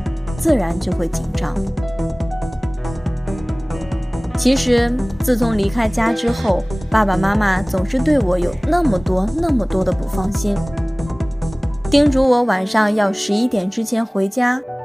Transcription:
0.06 E4, kick, closed hi-hat
0.17 closed hi-hat
0.27 E1 E3, open hi-hat
0.38 E1, closed hi-hat
0.49 E3, kick, closed hi-hat
0.60 closed hi-hat
0.70 B1 E3, open hi-hat
0.81 B1, closed hi-hat
0.92 E4, kick, closed hi-hat
1.02 closed hi-hat
1.13 E1 E3, open hi-hat
1.24 E1, closed hi-hat
1.35 E3, kick, closed hi-hat
1.45 closed hi-hat
1.56 E1 G3, open hi-hat
1.67 E1, closed hi-hat
1.77 E4, kick, closed hi-hat
1.88 closed hi-hat
1.99 E1 E3, open hi-hat
2.10 E1, closed hi-hat
2.20 E3, kick, closed hi-hat
2.31 closed hi-hat
2.42 D1 E3, open hi-hat
2.52 D1, closed hi-hat
2.63 E4, kick, closed hi-hat
2.74 closed hi-hat
2.85 E1 E3, open hi-hat
2.95 E1, closed hi-hat
3.06 E3, kick, closed hi-hat
3.17 closed hi-hat
3.27 E1 G3, open hi-hat
3.38 E1, closed hi-hat
3.49 E4, kick, closed hi-hat
3.60 closed hi-hat
3.70 E1 E3, open hi-hat
3.81 E1, closed hi-hat
3.92 E3, kick, closed hi-hat
4.03 closed hi-hat
4.13 B1 E3, open hi-hat
4.24 B1, closed hi-hat
4.35 E4, kick, closed hi-hat
4.45 closed hi-hat
4.56 E1 E3, open hi-hat
4.67 E1, closed hi-hat
4.77 E3, kick, closed hi-hat
4.88 closed hi-hat
4.99 E1 G3, open hi-hat
5.10 E1, closed hi-hat
5.20 E4, kick, closed hi-hat
5.31 closed hi-hat
5.42 E1 E3, open hi-hat
5.53 E1, open hi-hat
5.63 E3, kick, closed hi-hat, reverse cymbal
5.74 closed hi-hat
5.85 E1 E3, kick, open hi-hat
5.95 E1, closed hi-hat
6.06 E4, closed hi-hat
6.17 closed hi-hat
6.27 B1 E3, open hi-hat
6.38 E2, closed hi-hat
6.49 E3, kick, closed hi-hat
6.60 closed hi-hat
6.70 E1 G3, open hi-hat
6.81 E1, closed hi-hat
6.92 E4, kick, closed hi-hat
7.03 closed hi-hat
7.13 E1 E3, open hi-hat
7.24 E1, closed hi-hat
7.35 E3, kick, closed hi-hat
7.46 closed hi-hat
7.56 B1 E3, open hi-hat
7.67 B1, closed hi-hat
7.78 E4, kick, closed hi-hat
7.88 closed hi-hat
7.99 E1 E3, open hi-hat
8.10 E1, closed hi-hat
8.20 E3, kick, closed hi-hat
8.31 closed hi-hat
8.42 E1 G3, open hi-hat
8.53 E1, closed hi-hat
8.63 E4, kick, closed hi-hat
8.74 closed hi-hat
8.85 E1 E3, open hi-hat
8.96 E1, closed hi-hat
9.06 E3, kick, closed hi-hat
9.17 closed hi-hat
9.28 D1 E3, open hi-hat
9.38 D1, closed hi-hat
9.49 E4, kick, closed hi-hat
9.60 closed hi-hat
9.70 E1 E3, open hi-hat
9.81 E1, closed hi-hat
9.92 E3, kick, closed hi-hat
10.03 closed hi-hat
10.13 E1 G3, open hi-hat
10.24 E1, closed hi-hat
10.35 E4, kick, closed hi-hat
10.45 closed hi-hat
10.56 E1 E3, open hi-hat
10.67 E1, closed hi-hat
10.77 E3, kick, closed hi-hat
10.88 closed hi-hat
10.99 B1 E3, open hi-hat
11.10 B1, closed hi-hat
11.20 E4, kick, closed hi-hat
11.31 closed hi-hat
11.42 E1 E3, open hi-hat
11.52 E1, closed hi-hat
11.63 E3, kick, closed hi-hat
11.74 closed hi-hat
11.85 E1 G3, open hi-hat
11.95 E1, closed hi-hat
12.06 E4, kick, closed hi-hat
12.17 closed hi-hat

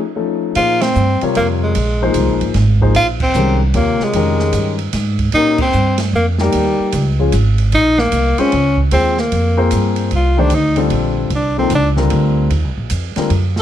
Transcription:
0.16 F3 A3 C#4 D#4 A4
0.55 A#2 F3 A#3 D#4 F4 G#4 C5, ride
0.81 C4, snare, ride
0.95 G2, hi-hat pedal
1.21 C3 G3 F4 A#4 C#5, muted upright bass stroke, ride
1.35 F2 A#3, ride
1.63 G#3
1.75 A#1, ride
2.02 F3 A#3 D#4 G#4 C5
2.14 C2, hi-hat pedal, ride
2.29 A#1
2.41 G#1, ride
2.54 G#1, snare, ride
2.81 F3 A#3 D#4 G#4 C5, kick
2.95 A#1 F4, ride
3.20 C4, kick, crash
3.34 C2 D#3 G#3 C#4 G4 A#4, hi-hat pedal
3.74 D#2 C3 A#3 F4 G4 A#4 C#5, ride
4.00 G#3, muted upright bass stroke, snare
4.13 F2 D#3 G#3 C#4 G4 A#4, ride
4.39 snare
4.53 G2, hi-hat pedal, ride
4.79 ride
4.93 G#2, snare, hi-hat pedal, ride
5.19 kick, ride
5.32 A#2 A#3 C#4 D#4 G4 A#4 C#5, ride
5.58 C4, kick, crash
5.72 G2, hi-hat pedal
5.98 snare, ride
6.13 F2 A#3
6.38 G3 A#3 D#4 G4 A#4, snare
6.52 D#2, ride
6.79 muted upright bass stroke
6.92 C#2, hi-hat pedal, ride
7.19 F3 G#3 C#4 F4 G#4
7.32 G#1, hi-hat pedal, ride
7.58 ride
7.72 A#1 D#4, ride
7.98 A#3, snare
8.12 C2, hi-hat pedal, ride
8.38 G#3 C4 C#4 F4 G#4 C5, muted upright bass stroke, ride
8.52 C#2, ride
8.78 kick
8.91 D#2 G#3 C4 F4 G#4 C5, ride
9.18 A#3, snare
9.32 F2, ride
9.57 A#3 C4 F4 G#4 C5
9.71 G2, hi-hat pedal, ride
9.96 ride
10.11 C2, ride
10.16 F4
10.37 D#3 A3 D4 G4 C5
10.50 D2, hi-hat pedal, ride
10.55 D#4
10.76 D3 G3 C4 F4 A4, ride
10.90 A#1, ride
11.30 C2, ride
11.35 D4
11.58 C3 F3 A#3 C4 D#4 A4
11.70 C#2, hi-hat pedal, ride
11.75 D4
11.96 D3 G3 C4 F4 A#4, snare
12.10 D2, ride
12.50 D#2, ride
12.64 C2
12.77 A#1
12.90 F2, hi-hat pedal, ride
13.16 D3 G3 C4 F4 A#4, muted upright bass stroke, snare, ride
13.30 F#2, ride
13.56 snare

